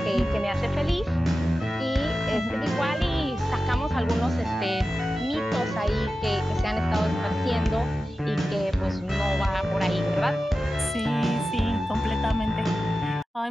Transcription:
Already playing: C#5
0.18 C#2, kick
0.54 F#1, open hi-hat
0.89 kick
1.07 E2
1.26 snare, open hi-hat
1.61 A2 E5
1.96 A1, kick, open hi-hat
2.50 A2
2.66 snare, open hi-hat
2.70 C5
3.01 C#2, kick
3.06 G4
3.38 F#1 A4, open hi-hat
3.74 kick
3.91 E2
4.09 snare, open hi-hat
4.45 A2 A5
4.62 F#5
4.80 A1 E5, kick, open hi-hat
4.99 F#5
5.16 E5
5.34 A2 C#5
5.51 B4, snare, open hi-hat
5.71 C#5
5.87 C#2 B4, kick
6.07 A4
6.22 F#1 F#4, open hi-hat
6.41 A4
6.59 F#4, kick
6.77 E2
6.94 A4, snare, open hi-hat
7.12 G2
7.31 F#2
7.49 E2
7.66 D2, kick, open hi-hat
8.19 D3
8.37 snare, open hi-hat
8.73 F#2, kick
9.09 C#2 E5, open hi-hat
9.45 D5, kick
9.63 A1
9.81 snare, open hi-hat
10.16 D3
10.51 D2 C5, kick, open hi-hat
10.72 E5
11.05 D3 A5
11.23 snare, open hi-hat
11.59 F#2, kick
11.80 A5
11.94 C#2, open hi-hat
12.30 kick
12.48 A1
12.65 A5, snare, open hi-hat
13.02 D3

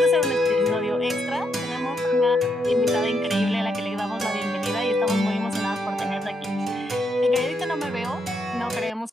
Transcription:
Already playing: E3 B4
0.23 E4 G#4
0.45 E4
0.66 B2
1.10 E4 C#5
1.54 E3 B4
1.97 E4
2.41 B2
2.65 G#4
2.87 E4 D5
3.31 G3 D4 G4
3.75 D4
3.98 G4
4.20 D3 C#5
4.41 G4
4.63 D4 B4
5.08 G3 A4
5.53 D4 G4
5.76 D4
5.98 D3
6.21 D4
6.44 G3
6.66 A3
6.90 B2 B4
7.36 E3 G#4
7.59 E4
7.81 F#2
8.05 E4
8.26 E3 F#4
8.70 B2 G#4

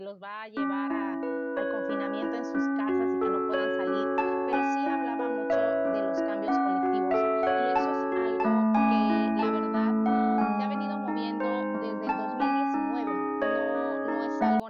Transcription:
0.57 C#4
0.90 E4
1.23 B4
1.57 C#5
1.89 C#4
2.22 E4
2.55 C#4
2.89 F#4
3.21 A4
3.54 C#5
3.87 C#4
4.18 F#4 A5
4.53 C#4 G#5
4.86 E4
5.19 B4
5.50 C#5 E5
5.85 C#4
6.17 E4
6.48 C#4 F#5
6.83 F#4
7.11 A4 E5
7.43 C#5 F#5
7.76 A5
7.80 C#4
8.12 F#4
8.40 A5
8.45 A3
8.75 C#4 G#5
9.10 E4
9.39 A4 A5
9.74 A3
10.06 C#4 F#5
10.38 G#3 G#5
10.75 C4
11.08 D#4
11.40 C5
11.75 G#3
12.07 C4 A5
12.40 C#4 G#5
12.74 D#4
13.07 G#4
13.42 C#5 D#5
13.75 C#4
14.08 D#4
14.41 A3 F#5

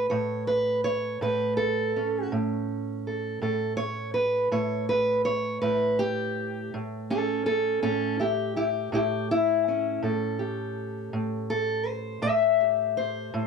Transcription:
Already playing: A2
0.10 A2 C#5
0.47 B4
0.84 C#5
1.21 A2 B4
1.57 A4
1.96 C#4
2.32 A2
3.07 A4
3.42 A2 A4
3.77 C#5
4.14 B4
4.52 A2 C#5
4.89 B4
5.25 C#5
5.62 A2 B4
5.99 G4
6.74 A2
7.10 C#4 A4
7.46 C#4 A4
7.83 A2 C#4 A4
8.20 E4 G4
8.56 E4 G4
8.92 A2 E4 G4
9.31 E4
9.68 C#4
10.03 A2 A4
10.39 G4
11.13 A2
11.50 A4
11.87 C5
12.22 A2 E5
12.61 G4
12.97 C5
13.34 A2

